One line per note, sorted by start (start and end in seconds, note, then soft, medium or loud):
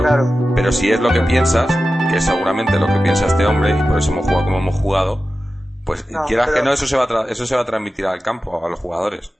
0.00 0.65 F#4 medium
0.00 0.65 D5 medium
0.10 0.70 B2 loud
0.19 0.31 B3 medium
0.19 0.32 D4 medium
0.19 0.32 F#4 medium
0.39 0.45 B3 medium
0.39 0.46 D4 medium
0.39 0.46 F#4 medium
0.48 0.61 B3 loud
0.48 0.62 D4 medium
0.48 0.62 F#4 loud
0.68 0.81 B3 medium
0.68 0.81 D4 medium
0.68 0.82 F#4 medium
0.89 1.07 B3 medium
0.89 1.08 D4 medium
0.89 1.08 F#4 loud
1.09 1.25 E2 loud
1.09 1.38 C5 medium
1.09 1.37 F#5 loud
1.20 1.25 C4 medium
1.20 1.26 E4 medium
1.20 1.26 G4 medium
1.28 1.59 E2 loud
1.28 1.41 C4 medium
1.28 1.42 E4 medium
1.28 1.42 G4 medium
1.40 1.67 G4 medium
1.40 1.67 E5 medium
1.49 1.67 C4 medium
1.49 1.67 E4 medium
1.49 1.68 G4 medium
1.69 2.29 E3 loud
1.69 1.77 C5 medium
1.69 1.75 A5 loud
1.77 1.91 C4 medium
1.77 1.91 E4 medium
1.77 1.83 A5 medium
1.81 1.92 G4 medium
1.81 1.91 A5 medium
1.92 1.98 A5 medium
2.00 2.05 C4 medium
2.00 2.05 E4 medium
2.00 2.06 G4 medium
2.00 2.05 A5 loud
2.06 2.21 C4 medium
2.06 2.22 E4 medium
2.06 2.11 A5 medium
2.10 2.22 G4 medium
2.10 2.21 A5 medium
2.27 2.41 C4 medium
2.27 2.41 E4 medium
2.27 2.42 G4 medium
2.27 2.65 C5 medium
2.27 2.69 G5 loud
2.46 2.65 C4 medium
2.46 2.66 E4 medium
2.46 2.67 G4 medium
2.67 2.83 G2 medium
2.67 2.87 D5 medium
2.67 2.88 A5 loud
2.78 2.84 B3 medium
2.78 2.84 D4 medium
2.78 2.85 G4 medium
2.87 3.18 G2 loud
2.87 3.00 B3 medium
2.87 3.00 D4 medium
2.87 3.01 G4 medium
2.87 3.07 B4 medium
2.87 3.07 G5 medium
3.06 3.25 B3 medium
3.06 3.25 D4 medium
3.06 3.26 E4 medium
3.06 3.27 B4 medium
3.06 3.29 G5 loud
3.28 3.43 E2 loud
3.28 3.47 G4 medium
3.28 3.48 E5 medium
3.37 3.47 B3 medium
3.37 3.48 D4 medium
3.37 3.48 G4 medium
3.47 4.08 D2 loud
3.47 3.55 A4 medium
3.47 3.54 F#5 medium
3.56 3.63 A3 medium
3.56 3.64 D4 medium
3.56 3.64 F#4 medium
3.56 3.62 F#5 medium
3.63 3.79 A3 medium
3.63 3.80 D4 medium
3.63 3.70 F#5 medium
3.68 3.80 F#4 medium
3.68 3.78 F#5 medium
3.80 3.85 F#5 medium
3.86 3.99 A3 medium
3.86 4.00 D4 medium
3.86 4.00 F#4 medium
3.86 3.92 F#5 medium
3.93 4.00 F#5 medium
4.06 4.25 A3 medium
4.06 4.25 D4 medium
4.06 4.26 F#4 medium
4.24 7.72 G1 medium
4.24 7.68 B3 medium
4.24 7.71 D4 medium
4.28 7.75 G4 medium
4.28 7.72 G5 medium